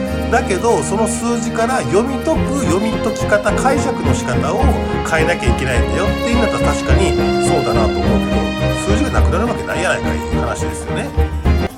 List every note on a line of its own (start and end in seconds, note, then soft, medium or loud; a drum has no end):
0.08 0.55 D#2 soft
0.08 0.58 D#2 soft
0.08 0.64 C4 soft
0.08 0.36 A#4 soft
0.08 0.37 D#5 soft
0.08 0.35 G5 soft
0.36 0.64 A#4 soft
0.36 0.65 D#5 soft
0.36 0.64 G5 soft
0.64 1.15 D#2 soft
0.64 2.07 A#3 soft
0.64 0.92 A#4 soft
0.64 0.94 D#5 soft
0.64 0.92 G5 soft
0.93 1.21 A#4 soft
0.93 1.23 D#5 soft
0.93 1.20 G5 soft
1.22 1.72 D#2 soft
1.22 1.50 A#4 soft
1.22 1.51 D#5 soft
1.22 1.49 G5 soft
1.50 1.78 A#4 soft
1.50 1.79 D#5 soft
1.50 1.78 G5 soft
1.78 2.28 D#2 soft
1.78 2.07 A#4 soft
1.78 2.07 D#5 soft
1.78 2.06 G5 soft
2.08 2.35 A#4 soft
2.08 2.35 D#5 soft
2.08 2.35 G5 soft
2.35 2.43 F1 soft
2.35 2.43 F2 soft
2.35 2.45 F3 soft
2.35 2.56 F3 soft
2.35 2.56 G#3 soft
2.35 3.45 C4 medium
2.35 2.45 C4 soft
2.35 2.44 F4 soft
2.35 2.43 G#4 soft
2.35 3.45 C5 medium
2.35 taiko soft
2.64 2.72 F1 soft
2.64 2.72 F2 soft
2.64 2.74 F3 soft
2.64 2.73 C4 soft
2.64 2.73 F4 soft
2.64 2.72 G#4 soft
2.92 3.00 F1 soft
2.92 3.00 F2 soft
2.92 3.01 F3 soft
2.92 3.01 C4 soft
2.92 3.01 F4 soft
2.92 3.01 G#4 soft
3.20 3.29 F1 soft
3.20 3.28 F2 soft
3.20 3.28 F3 soft
3.20 3.29 C4 soft
3.20 3.29 F4 soft
3.20 3.29 G#4 soft
3.48 3.57 F1 soft
3.48 3.56 F2 soft
3.48 3.57 F3 soft
3.48 3.69 F3 soft
3.48 3.69 G#3 soft
3.48 4.63 A#3 medium
3.48 3.58 C4 soft
3.48 3.57 F4 soft
3.48 3.57 G#4 soft
3.48 4.61 A#4 medium
3.77 3.85 F1 soft
3.77 3.85 F2 soft
3.77 3.86 F3 soft
3.77 3.86 C4 soft
3.77 3.85 F4 soft
3.77 3.85 G#4 soft
4.05 4.14 F1 soft
4.05 4.13 F2 soft
4.05 4.14 F3 soft
4.05 4.14 C4 soft
4.05 4.13 F4 soft
4.05 4.13 G#4 soft
4.32 4.42 F1 soft
4.32 4.42 F2 soft
4.32 4.42 F3 soft
4.32 4.43 C4 soft
4.32 4.40 F4 soft
4.32 4.40 G#4 soft
4.60 4.70 C#2 soft
4.60 4.70 C#2 medium
4.60 4.83 F3 soft
4.60 4.71 F3 soft
4.60 5.74 G#3 medium
4.60 4.71 C#4 soft
4.60 4.68 F4 soft
4.60 4.68 G#4 soft
4.60 5.76 G#4 medium
4.60 taiko medium
4.64 4.83 G#3 soft
4.88 4.99 C#2 medium
4.88 5.00 C#2 medium
4.88 5.00 F3 soft
4.88 5.00 C#4 soft
4.88 4.97 F4 soft
4.88 4.96 G#4 soft
5.17 5.27 C#2 medium
5.17 5.27 C#2 soft
5.17 5.28 F3 soft
5.17 5.28 C#4 soft
5.17 5.25 F4 soft
5.17 5.25 G#4 soft
5.46 5.55 C#2 soft
5.46 5.56 C#2 soft
5.46 5.57 F3 soft
5.46 5.56 C#4 soft
5.46 5.54 F4 soft
5.46 5.54 G#4 soft
5.46 taiko medium
5.75 5.84 C#2 medium
5.75 5.85 C#2 medium
5.75 5.96 F3 medium
5.75 5.84 F3 soft
5.75 5.96 G#3 medium
5.75 6.90 C#4 medium
5.75 5.84 C#4 soft
5.75 5.83 F4 medium
5.75 5.83 G#4 soft
5.75 6.90 C#5 medium
5.75 taiko medium
6.04 6.12 C#2 soft
6.04 6.13 C#2 medium
6.04 6.14 F3 soft
6.04 6.13 C#4 soft
6.04 6.12 F4 soft
6.04 6.12 G#4 soft
6.32 6.40 C#2 medium
6.32 6.40 C#2 soft
6.32 6.42 F3 soft
6.32 6.42 C#4 soft
6.32 6.42 F4 soft
6.32 6.42 G#4 soft
6.60 6.68 C#2 medium
6.60 6.69 C#2 medium
6.60 6.70 F3 soft
6.60 6.70 C#4 soft
6.60 6.72 F4 soft
6.60 6.72 G#4 soft
6.60 taiko medium
6.89 6.97 C2 medium
6.89 6.98 C2 medium
6.89 7.09 D#3 medium
6.89 6.98 D#3 soft
6.89 7.09 G3 medium
6.89 6.98 D#4 medium
6.89 8.03 F4 medium
6.89 6.99 G4 medium
6.89 6.99 C5 soft
6.89 8.04 F5 medium
6.89 taiko medium
7.17 7.25 C2 medium
7.17 7.26 C2 medium
7.17 7.26 D#3 soft
7.17 7.26 D#4 soft
7.17 7.27 G4 soft
7.17 7.26 C5 soft
7.46 7.54 C2 medium
7.46 7.54 C2 soft
7.46 7.54 D#3 soft
7.46 7.54 D#4 soft
7.46 7.55 G4 soft
7.46 7.55 C5 soft
7.74 7.82 C2 medium
7.74 7.82 D#3 soft
7.74 7.82 D#4 soft
7.74 7.83 G4 soft
7.74 7.84 C5 soft
7.74 taiko medium
8.02 8.10 C2 medium
8.02 8.12 C2 soft
8.02 8.10 D#3 soft
8.02 8.23 D#3 soft
8.02 8.23 G3 medium
8.02 8.10 D#4 soft
8.02 9.15 D#4 medium
8.02 8.13 G4 soft
8.02 8.12 C5 soft
8.02 9.18 D#5 medium
8.02 taiko medium
8.31 8.39 C2 soft
8.31 8.40 C2 soft
8.31 8.40 D#3 soft
8.31 8.39 D#4 soft
8.31 8.40 G4 soft
8.31 8.40 C5 soft
8.59 8.67 C2 soft
8.59 8.70 C2 soft
8.59 8.68 D#3 soft
8.59 8.68 D#4 soft
8.59 8.70 G4 soft
8.59 8.71 C5 soft
8.88 8.96 C2 soft
8.88 8.98 C2 soft
8.88 8.96 D#3 soft
8.88 8.96 D#4 soft
8.88 8.97 G4 soft
8.88 8.96 C5 soft
8.88 taiko medium
9.16 9.25 D#2 soft
9.16 9.26 D#2 medium
9.16 9.25 D#3 soft
9.16 9.38 D#3 soft
9.16 9.37 G3 soft
9.16 11.17 A#3 medium
9.16 9.25 D#4 soft
9.16 9.24 G4 soft
9.16 9.25 A#4 soft
9.16 11.17 A#4 medium
9.16 taiko medium
9.46 9.54 D#2 soft
9.46 9.55 D#2 soft
9.46 9.54 D#3 soft
9.46 9.54 D#4 soft
9.46 9.55 G4 soft
9.46 9.55 A#4 soft
9.74 9.82 D#2 soft
9.74 9.83 D#2 soft
9.74 9.82 D#3 soft
9.74 9.82 D#4 soft
9.74 9.83 G4 soft
9.74 9.84 A#4 soft
10.02 10.10 D#2 soft
10.02 10.11 D#2 soft
10.02 10.13 D#3 soft
10.02 10.12 D#4 soft
10.02 10.11 G4 soft
10.02 10.12 A#4 soft
10.02 taiko medium
10.31 10.39 D#2 soft
10.31 10.51 D#3 soft
10.31 10.41 D#3 soft
10.31 10.51 G3 soft
10.31 10.41 D#4 soft
10.31 10.40 G4 soft
10.31 10.40 A#4 soft
10.31 taiko medium
10.59 10.67 D#2 soft
10.59 10.68 D#2 soft
10.59 10.69 D#3 soft
10.59 10.70 D#4 soft
10.59 10.69 G4 soft
10.59 10.68 A#4 soft
10.87 10.96 D#2 soft
10.87 10.97 D#2 soft
10.87 10.98 D#3 soft
10.87 10.97 D#4 soft
10.87 10.95 G4 soft
10.87 10.95 A#4 soft
11.16 11.24 D#2 soft
11.16 11.25 D#2 soft
11.16 11.26 D#3 soft
11.16 11.27 D#4 soft
11.16 11.26 G4 soft
11.16 11.25 A#4 soft
11.16 taiko medium
11.45 11.50 F1 medium
11.45 11.51 F2 soft
11.45 11.67 C3 soft
11.45 11.67 G#3 soft
11.45 11.52 G#3 medium
11.45 11.52 C4 soft
11.45 11.67 F4 medium
11.45 11.51 F4 medium
11.45 11.51 G#4 soft
11.45 11.67 F5 medium
11.45 taiko medium
11.59 11.65 F2 soft
11.59 11.67 G#3 soft
11.59 11.67 C4 soft
11.59 11.66 D#4 soft
11.59 11.66 G4 soft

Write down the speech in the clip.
だけどその数字から読み解く読み解き方解釈の仕方を変えなきゃいけないんだよっていうんだったら確かにそうだなと思うけど数字がなくなるわけないやないかいう話ですよね。